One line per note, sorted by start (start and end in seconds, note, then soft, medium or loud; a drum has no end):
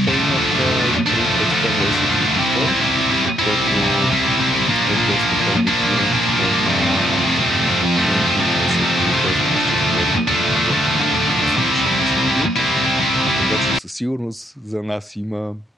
0.07 0.35 D3 loud
0.07 0.36 F3 loud
0.07 0.37 A3 medium
0.07 0.38 D4 loud
0.36 0.53 D3 medium
0.36 0.52 F3 medium
0.36 0.51 A3 medium
0.36 0.50 D4 medium
0.51 0.93 D3 medium
0.51 0.82 F3 medium
0.51 0.80 A3 medium
0.51 0.79 D4 medium
0.80 0.94 F3 medium
0.80 0.94 A3 medium
0.80 0.95 D4 medium
0.95 muted distorted electric guitar stroke soft
1.07 1.38 F3 medium
1.07 1.36 A3 medium
1.07 1.35 D4 medium
1.36 1.51 F3 medium
1.36 1.52 A3 medium
1.36 1.53 D4 medium
1.51 1.78 D3 medium
1.51 1.80 F3 medium
1.51 1.80 A3 medium
1.51 1.82 D4 medium
1.80 2.07 D3 medium
1.80 1.96 F3 medium
1.80 1.95 A3 loud
1.80 1.93 D4 loud
1.95 2.08 F3 medium
1.95 2.09 A3 medium
1.95 2.10 D4 medium
2.09 2.36 D3 medium
2.09 2.25 F3 medium
2.09 2.24 A3 medium
2.09 2.23 D4 medium
2.24 2.38 F3 medium
2.24 2.37 A3 medium
2.24 2.37 D4 medium
2.37 2.64 C3 loud
2.37 2.66 G3 medium
2.37 2.67 C4 loud
2.37 2.67 E4 loud
2.66 2.82 C3 medium
2.66 2.82 G3 medium
2.66 2.81 C4 medium
2.66 2.80 E4 medium
2.81 3.24 C3 medium
2.81 3.12 G3 medium
2.81 3.10 C4 medium
2.81 3.08 E4 medium
3.10 3.24 G3 medium
3.10 3.25 C4 medium
3.10 3.25 E4 medium
3.25 muted distorted electric guitar stroke soft
3.39 3.69 G3 medium
3.39 3.67 C4 medium
3.39 3.66 E4 medium
3.67 3.82 G3 medium
3.67 3.83 C4 medium
3.67 3.84 E4 medium
3.82 4.09 C3 medium
3.82 4.11 G3 medium
3.82 4.12 C4 medium
3.82 4.12 E4 medium
4.11 4.37 C3 medium
4.11 4.27 G3 medium
4.11 4.26 C4 medium
4.11 4.24 E4 loud
4.25 4.39 G3 medium
4.25 4.40 C4 medium
4.25 4.40 E4 medium
4.39 4.66 C3 medium
4.39 4.55 G3 medium
4.39 4.53 C4 medium
4.39 4.52 E4 medium
4.53 4.68 G3 medium
4.53 4.67 C4 medium
4.53 4.66 E4 medium
4.68 4.95 A#2 loud
4.68 4.97 F3 medium
4.68 4.97 A#3 loud
4.68 4.98 D4 loud
4.96 5.12 A#2 medium
4.96 5.12 F3 medium
4.96 5.10 A#3 medium
4.96 5.09 D4 medium
5.10 5.53 A#2 medium
5.10 5.42 F3 medium
5.10 5.40 A#3 medium
5.10 5.38 D4 medium
5.39 5.54 F3 medium
5.39 5.54 A#3 medium
5.39 5.54 D4 medium
5.54 muted distorted electric guitar stroke soft
5.68 5.99 F3 medium
5.68 5.97 A#3 medium
5.68 5.96 D4 medium
5.97 6.12 F3 medium
5.97 6.12 A#3 medium
5.97 6.13 D4 medium
6.11 6.37 A#2 medium
6.11 6.39 F3 medium
6.11 6.39 A#3 medium
6.11 6.41 D4 medium
6.39 6.66 A#2 loud
6.39 6.55 F3 loud
6.39 6.53 A#3 loud
6.39 6.52 D4 loud
6.53 6.68 F3 medium
6.53 6.67 A#3 medium
6.53 6.66 D4 medium
6.67 6.95 F2 loud
6.67 6.96 C3 loud
6.67 6.84 F3 loud
6.67 6.83 A3 loud
6.67 6.81 C4 loud
6.82 6.97 F3 medium
6.82 6.98 A3 medium
6.82 6.98 C4 medium
6.96 7.41 F2 medium
6.96 7.24 C3 loud
6.96 7.26 F3 loud
6.96 7.27 A3 loud
6.96 7.27 C4 loud
7.25 7.40 C3 medium
7.25 7.40 F3 medium
7.25 7.40 A3 medium
7.25 7.38 C4 medium
7.39 7.99 F2 medium
7.39 7.81 C3 medium
7.39 7.70 F3 medium
7.39 7.69 A3 medium
7.39 7.67 C4 medium
7.68 7.83 F3 medium
7.68 7.83 A3 medium
7.68 7.82 C4 medium
7.83 muted distorted electric guitar stroke soft
7.96 8.27 F3 medium
7.96 8.26 A3 medium
7.96 8.24 C4 medium
8.26 8.39 F3 medium
8.26 8.40 A3 medium
8.26 8.41 C4 medium
8.39 8.67 C3 medium
8.39 8.68 F3 medium
8.39 8.69 A3 medium
8.39 8.70 C4 medium
8.68 9.12 F2 loud
8.68 8.95 C3 loud
8.68 8.83 F3 loud
8.68 8.82 A3 loud
8.68 8.80 C4 loud
8.82 8.96 F3 medium
8.82 8.97 A3 medium
8.82 8.98 C4 medium
8.96 9.24 C3 medium
8.96 9.13 F3 medium
8.96 9.12 A3 medium
8.96 9.10 C4 medium
9.11 9.25 F3 medium
9.11 9.25 A3 medium
9.11 9.25 C4 medium
9.25 9.53 D3 medium
9.25 9.54 F3 medium
9.25 9.55 A3 medium
9.25 9.55 D4 loud
9.54 9.71 D3 medium
9.54 9.70 F3 medium
9.54 9.69 A3 medium
9.54 9.68 D4 medium
9.69 10.13 D3 medium
9.69 10.00 F3 medium
9.69 9.98 A3 medium
9.69 9.97 D4 medium
9.98 10.13 F3 medium
9.98 10.13 A3 medium
9.98 10.13 D4 medium
10.14 muted distorted electric guitar stroke soft
10.28 10.57 F3 medium
10.28 10.56 A3 medium
10.28 10.55 D4 medium
10.56 10.70 F3 medium
10.56 10.71 A3 medium
10.56 10.72 D4 medium
10.70 10.98 D3 medium
10.70 10.99 F3 medium
10.70 11.00 A3 medium
10.70 11.01 D4 medium
10.99 11.26 D3 medium
10.99 11.16 F3 medium
10.99 11.15 A3 loud
10.99 11.13 D4 loud
11.15 11.28 F3 medium
11.15 11.29 A3 medium
11.15 11.29 D4 medium
11.28 11.54 D3 medium
11.28 11.43 F3 medium
11.28 11.42 A3 medium
11.28 11.41 D4 medium
11.42 11.56 F3 medium
11.42 11.55 A3 medium
11.42 11.54 D4 medium
11.56 11.83 C3 medium
11.56 11.85 G3 medium
11.56 11.86 C4 loud
11.56 11.87 E4 loud
11.85 12.01 C3 medium
11.85 12.00 G3 medium
11.85 11.99 C4 medium
11.85 11.98 E4 medium
11.99 12.40 C3 medium
11.99 12.29 G3 medium
11.99 12.28 C4 medium
11.99 12.26 E4 medium
12.28 12.41 G3 medium
12.28 12.41 C4 medium
12.28 12.41 E4 medium
12.42 muted distorted electric guitar stroke soft
12.56 12.85 G3 medium
12.56 12.84 C4 medium
12.56 12.82 E4 medium
12.83 12.98 G3 medium
12.83 12.99 C4 medium
12.83 13.00 E4 medium
12.98 13.25 C3 medium
12.98 13.26 G3 medium
12.98 13.27 C4 medium
12.98 13.28 E4 medium
13.26 13.55 C3 medium
13.26 13.43 G3 loud
13.26 13.42 C4 loud
13.26 13.40 E4 loud
13.42 13.56 G3 medium
13.42 13.57 C4 medium
13.42 13.58 E4 medium
13.56 13.79 C3 medium
13.56 13.72 G3 medium
13.56 13.71 C4 medium
13.56 13.70 E4 medium
13.71 13.79 G3 medium
13.71 13.79 C4 medium
13.71 13.79 E4 medium